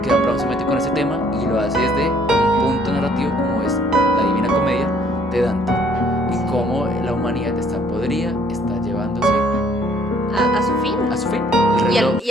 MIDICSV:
0, 0, Header, 1, 2, 480
1, 0, Start_track
1, 0, Tempo, 1092896
1, 1008, Time_signature, 3, 2, 24, 8
1, 1487, Tempo, 1136364
1, 1967, Tempo, 1183432
1, 3887, Tempo, 1162791
1, 5100, End_track
2, 0, Start_track
2, 0, Title_t, "Grand piano"
2, 0, Program_c, 0, 0
2, 0, Control_c, 0, 64, 127
2, 0, Note_on_c, 0, 30, 65
2, 0, Note_on_c, 0, 37, 49
2, 0, Note_on_c, 0, 52, 48
2, 0, Note_on_c, 0, 56, 55
2, 0, Note_on_c, 0, 71, 82
2, 0, Note_on_c, 0, 83, 107
2, 42, Note_on_c, 0, 85, 104
2, 44, Note_on_c, 0, 61, 63
2, 47, Note_on_c, 0, 73, 88
2, 48, Note_off_c, 0, 83, 0
2, 121, Note_off_c, 0, 56, 0
2, 173, Note_on_c, 0, 66, 57
2, 238, Note_off_c, 0, 61, 0
2, 295, Note_on_c, 0, 61, 61
2, 362, Note_off_c, 0, 66, 0
2, 409, Note_off_c, 0, 52, 0
2, 409, Note_on_c, 0, 52, 55
2, 483, Note_off_c, 0, 61, 0
2, 510, Note_off_c, 0, 73, 0
2, 525, Note_off_c, 0, 85, 0
2, 529, Note_off_c, 0, 37, 0
2, 529, Note_on_c, 0, 37, 49
2, 600, Note_off_c, 0, 52, 0
2, 640, Note_on_c, 0, 52, 56
2, 721, Note_off_c, 0, 37, 0
2, 768, Note_on_c, 0, 83, 103
2, 770, Note_off_c, 0, 71, 0
2, 770, Note_on_c, 0, 71, 83
2, 771, Note_on_c, 0, 37, 56
2, 837, Note_off_c, 0, 52, 0
2, 880, Note_on_c, 0, 52, 56
2, 962, Note_off_c, 0, 37, 0
2, 993, Note_off_c, 0, 71, 0
2, 994, Note_off_c, 0, 30, 0
2, 1004, Note_off_c, 0, 52, 0
2, 1006, Note_on_c, 0, 82, 115
2, 1008, Note_off_c, 0, 83, 0
2, 1008, Note_on_c, 0, 32, 68
2, 1008, Note_on_c, 0, 70, 99
2, 1015, Control_c, 0, 64, 0
2, 1101, Control_c, 0, 64, 127
2, 1130, Note_on_c, 0, 39, 48
2, 1253, Note_on_c, 0, 54, 53
2, 1319, Note_off_c, 0, 39, 0
2, 1371, Note_on_c, 0, 59, 47
2, 1441, Note_off_c, 0, 54, 0
2, 1487, Note_on_c, 0, 61, 57
2, 1559, Note_off_c, 0, 59, 0
2, 1599, Note_on_c, 0, 63, 62
2, 1675, Note_off_c, 0, 61, 0
2, 1705, Note_off_c, 0, 70, 0
2, 1715, Note_on_c, 0, 83, 108
2, 1721, Note_off_c, 0, 82, 0
2, 1724, Note_on_c, 0, 61, 57
2, 1726, Note_on_c, 0, 71, 78
2, 1793, Note_off_c, 0, 63, 0
2, 1836, Note_on_c, 0, 54, 46
2, 1918, Note_off_c, 0, 61, 0
2, 1951, Note_off_c, 0, 71, 0
2, 1953, Note_on_c, 0, 85, 100
2, 1959, Note_on_c, 0, 39, 45
2, 1962, Note_off_c, 0, 83, 0
2, 1962, Note_on_c, 0, 73, 70
2, 2034, Note_off_c, 0, 54, 0
2, 2077, Note_on_c, 0, 54, 46
2, 2153, Note_off_c, 0, 39, 0
2, 2195, Note_on_c, 0, 39, 40
2, 2271, Note_off_c, 0, 54, 0
2, 2320, Note_on_c, 0, 54, 44
2, 2390, Note_off_c, 0, 39, 0
2, 2424, Note_off_c, 0, 73, 0
2, 2426, Note_off_c, 0, 32, 0
2, 2436, Note_off_c, 0, 85, 0
2, 2437, Note_on_c, 0, 27, 52
2, 2437, Note_on_c, 0, 78, 74
2, 2441, Note_off_c, 0, 54, 0
2, 2441, Note_on_c, 0, 66, 60
2, 2442, Note_on_c, 0, 39, 60
2, 2451, Control_c, 0, 64, 0
2, 2534, Control_c, 0, 64, 127
2, 2566, Note_on_c, 0, 46, 37
2, 2676, Note_on_c, 0, 53, 47
2, 2757, Note_off_c, 0, 46, 0
2, 2793, Note_on_c, 0, 58, 41
2, 2872, Note_off_c, 0, 53, 0
2, 2913, Note_on_c, 0, 53, 45
2, 2991, Note_off_c, 0, 58, 0
2, 3040, Note_on_c, 0, 63, 45
2, 3111, Note_off_c, 0, 53, 0
2, 3159, Note_on_c, 0, 58, 47
2, 3235, Note_off_c, 0, 63, 0
2, 3278, Note_on_c, 0, 53, 38
2, 3355, Note_off_c, 0, 58, 0
2, 3389, Note_off_c, 0, 66, 0
2, 3403, Note_off_c, 0, 78, 0
2, 3407, Note_on_c, 0, 46, 36
2, 3475, Note_off_c, 0, 53, 0
2, 3521, Note_on_c, 0, 53, 44
2, 3600, Note_off_c, 0, 46, 0
2, 3637, Note_on_c, 0, 46, 35
2, 3717, Note_off_c, 0, 53, 0
2, 3757, Note_on_c, 0, 53, 43
2, 3835, Note_off_c, 0, 46, 0
2, 3869, Note_off_c, 0, 27, 0
2, 3871, Note_off_c, 0, 39, 0
2, 3873, Note_on_c, 0, 85, 113
2, 3878, Note_on_c, 0, 73, 78
2, 3880, Note_on_c, 0, 37, 65
2, 3882, Note_off_c, 0, 53, 0
2, 3897, Control_c, 0, 64, 0
2, 3986, Control_c, 0, 64, 127
2, 4003, Note_on_c, 0, 44, 41
2, 4119, Note_on_c, 0, 53, 48
2, 4197, Note_off_c, 0, 44, 0
2, 4240, Note_on_c, 0, 58, 48
2, 4314, Note_off_c, 0, 53, 0
2, 4345, Note_off_c, 0, 73, 0
2, 4348, Note_on_c, 0, 83, 103
2, 4354, Note_on_c, 0, 59, 62
2, 4356, Note_on_c, 0, 71, 79
2, 4359, Note_off_c, 0, 85, 0
2, 4433, Note_off_c, 0, 58, 0
2, 4478, Note_on_c, 0, 63, 59
2, 4549, Note_off_c, 0, 59, 0
2, 4601, Note_on_c, 0, 59, 60
2, 4670, Note_off_c, 0, 63, 0
2, 4712, Note_on_c, 0, 53, 60
2, 4793, Note_off_c, 0, 59, 0
2, 4821, Note_off_c, 0, 71, 0
2, 4823, Note_on_c, 0, 82, 118
2, 4826, Note_on_c, 0, 70, 82
2, 4828, Note_on_c, 0, 44, 58
2, 4833, Note_off_c, 0, 83, 0
2, 4911, Note_off_c, 0, 53, 0
2, 4948, Note_on_c, 0, 53, 58
2, 5031, Note_off_c, 0, 44, 0
2, 5079, Note_on_c, 0, 44, 48
2, 5100, Note_off_c, 0, 37, 0
2, 5100, Note_off_c, 0, 44, 0
2, 5100, Note_off_c, 0, 53, 0
2, 5100, Note_off_c, 0, 70, 0
2, 5100, Note_off_c, 0, 82, 0
2, 5100, End_track
0, 0, End_of_file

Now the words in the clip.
que Dan Brown se mete con ese tema y lo hace desde un punto narrativo como es la Divina Comedia de Dante. Y Sí. cómo la humanidad está podrida, está llevándose A, a su fin. a su fin. El Y al, y